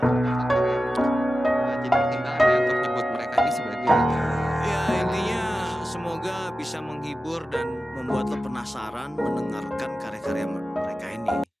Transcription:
0.02 3.86 B1 medium
0.02 3.85 B2 medium
0.50 2.39 F#4 medium
0.50 1.41 C#5 loud
0.97 3.85 B3 medium
0.97 3.86 C#4 medium
0.97 3.86 D#4 medium
1.45 1.90 D#5 medium
1.92 3.87 C#5 medium
1.92 2.43 F5 medium
2.40 3.86 F#4 medium
2.40 3.42 D#5 loud
3.38 3.89 F5 loud
3.87 8.06 D#1 medium
3.87 8.06 D#2 medium
3.87 7.51 F5 medium
3.87 7.51 F#5 medium
3.87 7.50 A#5 loud
4.88 8.06 F3 soft
4.88 8.05 F#3 medium
4.88 8.05 D#4 soft
7.54 8.05 A#4 medium
8.08 11.44 C#2 soft
8.08 10.21 F4 soft
8.08 9.21 G#4 soft
9.18 10.23 F3 soft
9.18 10.23 G#3 soft
9.18 10.23 C#4 soft
9.18 9.68 A#4 soft
9.71 10.26 C5 medium
10.24 11.28 F3 soft
10.24 11.28 G#3 soft
10.24 11.28 C#4 soft
10.24 11.44 G#4 soft
10.24 10.79 C#5 medium
10.76 11.26 D#5 medium
11.28 11.44 F3 soft
11.28 11.44 G#3 soft
11.28 11.44 C#4 soft
11.28 11.44 F5 medium

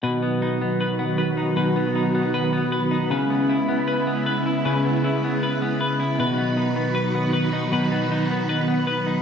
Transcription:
0.01 1.55 B2 medium
0.01 3.07 D#3 medium
0.01 3.07 F#3 medium
0.01 6.14 B3 medium
0.01 3.07 F#4 medium
0.01 9.22 B4 medium
0.01 0.80 B4 medium
0.22 0.61 B3 soft
0.42 1.36 D#4 soft
0.62 0.99 B3 soft
0.81 1.18 B4 soft
0.99 1.75 B3 soft
1.18 1.56 B4 medium
1.37 1.94 D#4 soft
1.56 3.18 B2 medium
1.56 2.34 B4 medium
1.76 2.14 B3 soft
1.95 2.90 D#4 soft
2.15 2.52 B3 soft
2.34 2.72 B4 medium
2.53 3.30 B3 soft
2.72 3.11 B4 soft
2.91 3.18 D#4 medium
3.10 4.64 C#3 medium
3.10 6.16 C#3 medium
3.10 6.16 G#3 medium
3.10 6.16 E4 medium
3.10 3.87 B4 medium
3.30 3.68 B3 soft
3.49 4.45 E4 soft
3.69 4.07 B3 medium
3.88 4.26 B4 medium
4.07 4.85 B3 soft
4.26 4.65 B4 medium
4.46 5.03 E4 soft
4.65 6.27 C#3 medium
4.65 5.43 B4 medium
4.85 5.24 B3 soft
5.04 5.99 E4 soft
5.24 5.61 B3 soft
5.43 5.80 B4 medium
5.62 6.38 B3 soft
5.81 6.19 B4 medium
6.00 6.27 E4 soft
6.18 7.71 B2 medium
6.18 9.22 D#3 medium
6.18 9.22 F#3 medium
6.18 9.22 B3 medium
6.18 9.22 F#4 medium
6.18 6.94 B4 medium
6.38 6.76 B3 soft
6.57 7.52 D#4 soft
6.76 7.14 B3 soft
6.95 7.33 B4 medium
7.15 7.91 B3 soft
7.33 7.72 B4 medium
7.53 8.10 D#4 soft
7.72 9.22 B2 medium
7.72 8.49 B4 medium
7.91 8.30 B3 medium
8.11 9.05 D#4 medium
8.31 8.68 B3 soft
8.49 8.87 B4 medium
8.68 9.22 B3 soft
8.87 9.22 B4 medium
9.06 9.22 D#4 soft

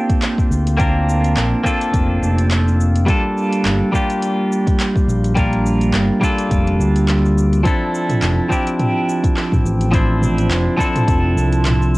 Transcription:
0.00 0.76 A#3 medium
0.00 0.76 C4 medium
0.00 0.76 D4 medium
0.00 0.77 F4 medium
0.00 0.77 G4 medium
0.09 kick loud
0.09 closed hi-hat soft
0.09 cabasa soft
0.22 clap loud
0.22 closed hi-hat medium
0.22 cabasa soft
0.38 kick medium
0.38 cabasa soft
0.51 1.33 D2 medium
0.51 cabasa medium
0.67 closed hi-hat soft
0.67 cabasa soft
0.77 1.61 A#3 medium
0.77 1.61 C4 medium
0.77 1.62 D4 medium
0.77 1.62 F4 medium
0.77 1.63 A#4 medium
0.77 kick loud
0.77 closed hi-hat medium
0.77 cabasa soft
1.09 cabasa medium
1.24 closed hi-hat soft
1.24 cabasa soft
1.36 1.50 A#1 medium
1.36 clap loud
1.36 closed hi-hat medium
1.36 cabasa soft
1.63 3.04 A#3 medium
1.63 3.04 C4 medium
1.63 3.05 D4 medium
1.63 3.05 F4 medium
1.63 3.06 A4 loud
1.63 kick medium
1.63 cabasa medium
1.81 closed hi-hat soft
1.81 cabasa soft
1.94 2.18 F1 medium
1.94 kick loud
1.94 closed hi-hat medium
1.94 cabasa soft
2.22 3.05 F1 medium
2.22 cabasa medium
2.38 closed hi-hat soft
2.38 cabasa soft
2.51 clap loud
2.51 closed hi-hat medium
2.51 cabasa soft
2.68 cabasa soft
2.81 cabasa medium
2.96 closed hi-hat soft
2.96 cabasa soft
3.06 3.90 G3 medium
3.06 3.90 A#3 medium
3.06 3.91 D4 medium
3.06 3.91 F4 medium
3.06 3.92 A4 loud
3.06 kick loud
3.06 closed hi-hat medium
3.06 cabasa soft
3.38 cabasa medium
3.53 closed hi-hat soft
3.53 cabasa soft
3.65 3.79 G1 medium
3.65 clap loud
3.65 closed hi-hat soft
3.65 cabasa soft
3.92 5.33 G3 medium
3.92 5.33 A#3 medium
3.92 5.34 D4 medium
3.92 5.34 F4 medium
3.92 5.35 G4 medium
3.92 kick medium
3.92 cabasa medium
4.10 closed hi-hat soft
4.10 cabasa soft
4.22 closed hi-hat soft
4.22 cabasa soft
4.52 cabasa medium
4.67 kick loud
4.67 closed hi-hat soft
4.67 cabasa soft
4.80 clap loud
4.80 closed hi-hat soft
4.80 cabasa soft
4.95 kick loud
4.95 cabasa soft
5.08 5.91 A#1 medium
5.08 cabasa medium
5.24 closed hi-hat soft
5.24 cabasa soft
5.35 6.19 G3 medium
5.35 6.19 A#3 medium
5.35 6.20 D4 medium
5.35 6.20 F4 medium
5.35 6.20 A#4 medium
5.35 kick loud
5.35 closed hi-hat soft
5.35 cabasa soft
5.53 closed hi-hat soft
5.66 cabasa medium
5.81 closed hi-hat soft
5.81 cabasa soft
5.94 6.07 G1 medium
5.94 clap loud
5.94 closed hi-hat medium
5.94 cabasa soft
6.21 7.61 G3 medium
6.21 7.62 A#3 medium
6.21 7.62 D4 medium
6.21 7.63 F4 medium
6.21 7.63 A4 loud
6.21 kick medium
6.21 cabasa medium
6.38 closed hi-hat soft
6.38 cabasa soft
6.51 6.75 F1 medium
6.51 kick loud
6.51 closed hi-hat soft
6.51 cabasa soft
6.67 closed hi-hat soft
6.79 7.62 D2 medium
6.79 cabasa medium
6.96 closed hi-hat soft
6.96 cabasa soft
7.08 clap medium
7.08 closed hi-hat medium
7.08 cabasa soft
7.25 cabasa soft
7.38 cabasa medium
7.53 closed hi-hat soft
7.53 cabasa soft
7.63 8.47 F3 medium
7.63 8.48 C4 medium
7.63 8.48 D4 medium
7.63 8.48 E4 medium
7.63 8.49 A4 loud
7.63 kick loud
7.63 closed hi-hat soft
7.63 cabasa soft
7.95 cabasa medium
8.10 closed hi-hat soft
8.10 mid tom medium
8.10 cabasa soft
8.22 8.36 F1 medium
8.22 clap medium
8.22 closed hi-hat medium
8.22 cabasa soft
8.49 9.90 F3 medium
8.49 9.90 C4 medium
8.49 9.91 D4 medium
8.49 9.91 E4 medium
8.49 9.92 G4 medium
8.49 kick medium
8.49 cabasa medium
8.67 closed hi-hat soft
8.67 cabasa soft
8.79 closed hi-hat medium
8.79 mid tom medium
8.79 cabasa soft
9.09 cabasa medium
9.24 kick loud
9.24 closed hi-hat soft
9.24 cabasa soft
9.37 clap medium
9.37 closed hi-hat soft
9.37 cabasa soft
9.52 kick loud
9.52 mid tom medium
9.52 cabasa soft
9.65 10.48 A1 medium
9.65 cabasa medium
9.81 closed hi-hat soft
9.81 cabasa soft
9.92 10.75 F3 medium
9.92 10.76 C4 medium
9.92 10.76 D4 medium
9.92 10.77 E4 medium
9.92 10.77 C5 medium
9.92 kick loud
9.92 closed hi-hat medium
9.92 cabasa soft
10.22 mid tom medium
10.22 cabasa medium
10.38 closed hi-hat soft
10.38 cabasa soft
10.51 10.64 F1 loud
10.51 clap medium
10.51 closed hi-hat medium
10.51 cabasa soft
10.77 11.98 F3 loud
10.77 11.98 C4 medium
10.77 11.98 D4 medium
10.77 11.98 E4 medium
10.77 11.98 A4 loud
10.77 kick medium
10.77 cabasa medium
10.96 closed hi-hat soft
10.96 mid tom medium
10.96 cabasa soft
11.08 11.32 F1 medium
11.08 kick loud
11.08 closed hi-hat medium
11.08 cabasa soft
11.36 11.98 C2 medium
11.36 cabasa medium
11.52 closed hi-hat soft
11.52 cabasa soft
11.65 clap medium
11.65 closed hi-hat medium
11.65 mid tom medium
11.65 cabasa soft
11.82 cabasa soft
11.95 cabasa medium

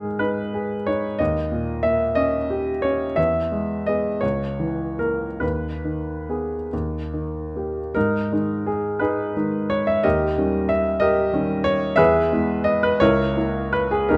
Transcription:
0.00 1.16 G#2 soft
0.00 1.22 D#3 soft
0.00 0.41 G#3 soft
0.00 0.19 G#4 soft
0.00 1.22 A#4 medium
0.19 0.75 D#4 soft
0.19 0.87 B4 medium
0.54 1.07 G#4 soft
0.87 1.20 D#4 soft
0.87 1.19 C#5 medium
1.19 3.14 D#2 soft
1.19 1.83 D#5 medium
1.52 2.03 A#2 soft
1.83 2.37 A#3 soft
1.83 2.16 E5 medium
2.15 2.71 C#4 soft
2.15 2.83 D#5 medium
2.50 3.04 G4 soft
2.82 3.18 C#4 soft
2.82 3.17 C#5 medium
3.16 4.19 E2 soft
3.16 3.86 E5 medium
3.52 4.08 G#3 soft
3.86 4.20 B3 soft
3.86 4.20 G#4 soft
3.86 4.23 D#5 medium
4.21 5.38 C#2 soft
4.21 4.98 C#5 medium
4.60 5.24 E3 soft
4.99 5.38 A#3 soft
4.99 5.42 A#4 medium
5.40 6.68 D#2 soft
5.40 6.71 B4 soft
5.85 6.54 D#3 soft
6.29 6.68 B3 soft
6.29 6.68 G#4 soft
6.73 7.92 D#2 soft
7.13 7.80 D#3 soft
7.56 7.91 A#3 soft
7.56 7.91 G4 soft
7.95 8.31 G#2 soft
7.95 8.32 D#4 medium
7.95 8.67 A#4 medium
8.32 9.33 D#3 soft
8.32 9.33 G#3 soft
8.32 9.00 D#4 soft
8.66 8.99 G#4 soft
8.99 9.35 D#4 soft
8.99 9.66 G#4 soft
8.99 9.69 B4 medium
9.37 10.01 D#3 soft
9.37 10.00 G#3 soft
9.37 10.00 D#4 soft
9.70 9.87 C#5 medium
9.87 10.04 E5 medium
10.03 10.37 D#2 soft
10.03 10.66 G4 medium
10.03 10.66 A#4 medium
10.03 10.70 D#5 medium
10.38 11.30 D#3 soft
10.38 11.30 G3 soft
10.38 11.31 C#4 soft
10.69 11.01 E5 medium
11.00 11.62 G4 medium
11.00 11.62 A#4 medium
11.00 11.65 D#5 medium
11.33 11.95 D#3 soft
11.33 11.95 G3 soft
11.33 11.95 C#4 soft
11.64 11.98 C#5 medium
11.96 12.30 E2 medium
11.96 12.61 G#4 medium
11.96 12.61 B4 medium
11.96 12.64 E5 medium
12.32 12.97 G#3 soft
12.32 12.97 B3 soft
12.32 12.97 E4 soft
12.64 12.82 D#5 medium
12.83 13.01 B4 medium
13.00 13.36 C#2 medium
13.00 13.36 E4 medium
13.00 13.70 A#4 medium
13.00 13.73 C#5 medium
13.37 14.08 A#3 soft
13.37 14.08 E4 soft
13.73 13.92 B4 medium
13.91 14.11 G#4 medium
14.09 14.17 D#2 soft
14.09 14.17 D#4 medium
14.09 14.17 G4 soft
14.09 14.17 A#4 medium

